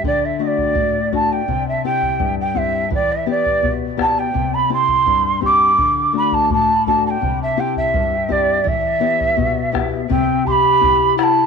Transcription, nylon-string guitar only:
\new Staff \with { instrumentName = "Nylon-string guitar" } { \time 2/4 \key c \lydian \tempo 4 = 84 d8 <a d' fis'>8 a,8 <a d' fis'>8 | c8 <c' e' g'>8 g,8 <c' e' g'>8 | e8 <b e' g'>8 b,8 <b e' g'>8 | c8 <c' e' g'>8 g,8 <c' e' g'>8 |
d8 <a d' fis'>8 a,8 <a d' fis'>8 | c8 <c' e' g'>8 g,8 <c' e' g'>8 | e8 <b e' g'>8 b,8 <b e' g'>8 | c4 <c' e' g'>4 | }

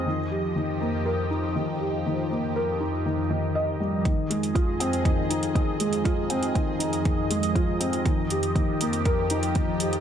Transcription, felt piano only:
\new Staff \with { instrumentName = "Felt piano" } { \time 4/4 \key f \minor \tempo 4 = 120 ees8 g'8 ees8 bes8 bes'8 ees'8 ees8 g'8 | ees8 bes8 bes'8 ees'8 ees8 ees8 ees''8 g8 | ees8 aes8 f'8 c'8 ees8 ees'8 ees8 aes8 | f'8 c'8 ees8 ees'8 ees8 aes8 f'8 c'8 |
ees8 g'8 ees8 bes8 bes'8 ees'8 ees8 g'8 | }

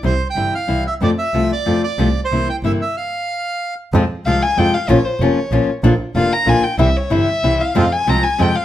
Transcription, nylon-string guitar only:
\new Staff \with { instrumentName = "Nylon-string guitar" } { \time 3/4 \key c \mixolydian \tempo 4 = 186 <c e g c' e'>8 r8 <c e g c' e'>8 r8 <c e g c' e'>8 r8 | <c f a c' f'>8 r8 <c f a c' f'>8 r8 <c f a c' f'>8 r8 | <c f a c' f'>8 r8 <c e bes c' e'>8 r8 <c e bes c' e'>8 r8 | r2. |
\key f \minor <c f aes c' f'>8 r8 <c f aes c' f'>8 r8 <c f aes c' f'>8 r8 | <f bes des' f'>8 r8 <f bes des' f'>8 r8 <f bes des' f'>8 r8 | <d bes d' f'>8 r8 <d bes d' f'>8 r8 <d bes d' f'>8 r8 | <c e g c' e'>8 r8 <c e g c' e'>8 r8 <c e g c' e'>8 r8 |
<c f aes c' f'>8 r8 <c f aes c' f'>8 r8 <c f aes c' f'>8 r8 | }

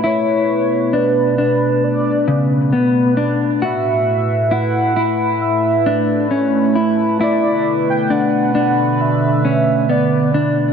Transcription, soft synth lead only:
\new Staff \with { instrumentName = "Soft synth lead" } { \time 4/4 \key b \minor \tempo 4 = 67 cis''4 b'4 d''4 r4 | e''4 fis''4 e''4 r4 | d''8. g''16 fis''4 e''4 d''8. r16 | }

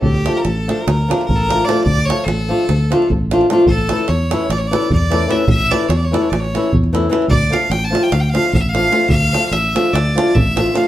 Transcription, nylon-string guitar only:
\new Staff \with { instrumentName = "Nylon-string guitar" } { \time 9/8 \tempo 4. = 99 r8 <f a d' f'>8 r8 <f a d' f'>8 r8 <f a d' f'>8 r8 <f a d' f'>8 <f a d' f'>8 | r8 <f a d' f'>8 r8 <f a d' f'>8 r8 <f a d' f'>8 r8 <f a d' f'>8 <f a d' f'>8 | r8 <e a cis' e'>8 r8 <e a cis' e'>8 r8 <e a cis' e'>8 r8 <e a cis' e'>8 <e a cis' e'>8 | r8 <e a cis' e'>8 r8 <e a cis' e'>8 r8 <e a cis' e'>8 r8 <e a cis' e'>8 <e a cis' e'>8 |
r8 <f a d' f'>8 r8 <f a d' f'>8 r8 <f a d' f'>8 r8 <f a d' f'>8 <f a d' f'>8 | r8 <f a d' f'>8 r8 <f a d' f'>8 r8 <f a d' f'>8 r8 <f a d' f'>8 <f a d' f'>8 | }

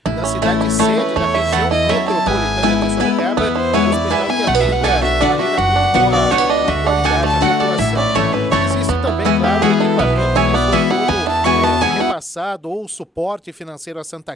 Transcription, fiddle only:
\new Staff \with { instrumentName = "Fiddle" } { \time 3/4 \key a \major \tempo 4 = 163 r2 a'8 b'8 | cis''8 e''8 fis''8 dis''8 e''8 a''8 | gis''2 r4 | b'8 c''8 cis''8 d''8 e''8 gis''8 |
\tuplet 3/2 { fis''8 e''8 fis''8 } gis''8 e''8 d''8 e''8 | fis''4. d''8 cis''8 dis''8 | e''8 fis''8 gis''8 a''8 fis''8 d''8 | e''8 d''8 cis''8 b'8 cis''8 r8 |
r4. g'8 gis'8 a'8 | b'8 c''8 cis''8 d''8 e''8 fis''8 | gis''8 a''8 cis'''8 a''8 gis''8 fis''8 | }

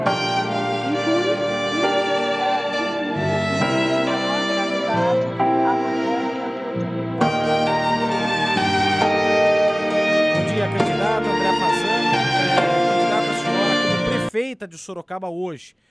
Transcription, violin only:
\new Staff \with { instrumentName = "Violin" } { \time 4/4 \key ees \lydian \tempo 4 = 67 g''8 f''8 d''8 d''4. d''8 e''8~ | e''8 d''4 c''8 bes'4. r8 | g''16 g''16 bes''8 a''8 g''8 ees''4 ees''8. r16 | f''16 f''16 bes''8 a''8 g''8 f''4 d''8. r16 | }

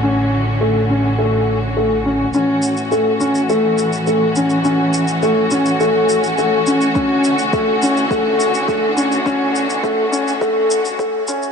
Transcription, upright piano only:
\new Staff \with { instrumentName = "Upright piano" } { \time 4/4 \key a \major \tempo 4 = 104 cis'4 a8 cis'8 a4 a8 cis'8 | cis'4 a8 cis'8 a4 a8 cis'8 | cis'4 a8 cis'8 a4 a8 cis'8 | cis'4 a8 cis'8 a4 a8 cis'8 |
cis'4 a8 cis'8 a4 a8 cis'8 | }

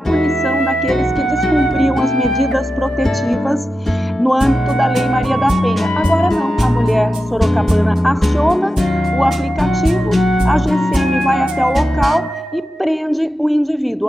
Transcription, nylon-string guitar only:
\new Staff \with { instrumentName = "Nylon-string guitar" } { \time 4/4 \key ees \minor \tempo 4 = 110 << { <gis fis'>4 r8 <gis dis' fis'>4 <gis dis' fis'>4 <bes e' a'>8~ | <bes e' a'>4. <bes e' a'>4. <bes e' a'>8 r8 | <gis cis' dis'>4 <gis cis' dis'>4. <gis cis' dis'>4 <gis d'>8~ | <gis d'>4. <aes ces' d'>4. <aes ces' d'>4 |
<ges des' f'>4. <ges des' f'>4 <ges des'>4 <ges des' f'>8 | <ges des' f'>4. <fes bes ees'>4 r4. | } \\ { e2 b,2 | c2 g,2 | b,2 fis2 | bes,2 f2 |
ees2 bes,2 | ees2 r2 | } >> }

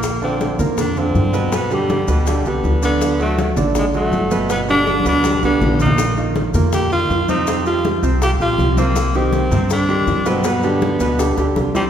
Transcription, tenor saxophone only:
\new Staff \with { instrumentName = "Tenor saxophone" } { \time 4/4 \key bes \mixolydian \tempo 4 = 161 bes8 c'4 r8 d'8 c'4. | b8 g4 g4 b4 b8~ | b8 a4 r8 aes8 a4. | b8 d'4 d'4 b4 ees'8~ |
ees'8 r4. g'8 f'4 ees'8~ | ees'8 f'4 r8 g'8 f'4 bes8~ | bes8 c'4. d'4. c'8 | b2. r8 g8 | }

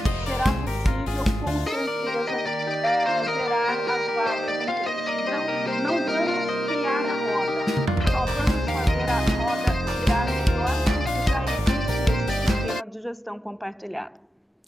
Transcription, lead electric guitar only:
\new Staff \with { instrumentName = "Lead electric guitar" } { \time 4/4 \key ees \major \tempo 4 = 150 r1 | bes'4. ees''8 d''4 d''8 c''8 | bes'4. bes'4 c''8 d''8 f''8 | ees''8 ees''4. c''8 c''8 bes'8 bes'8~ |
bes'2.~ bes'8 r8 | c''4. f''8 ees''4 ees''4 | c''4. c''4. d''8 f''8 | ees''8 ees''8 d''4 c''8 d''8 c''8 c''8 | }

